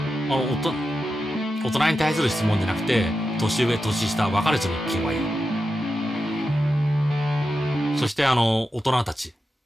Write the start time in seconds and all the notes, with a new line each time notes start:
Already playing: D3 A3 F#4 A4
0.07 D4
0.39 A3
0.71 D4
1.02 F#4
1.35 A3
1.98 B4
2.30 E4
2.62 C#4
2.95 A3
3.27 C#4
3.59 E4
3.91 A3
4.53 B4
4.85 E4
5.18 C#4
5.50 A3
5.82 C#4
6.15 E4
6.47 D3
7.10 A4
7.42 F#4
7.75 D4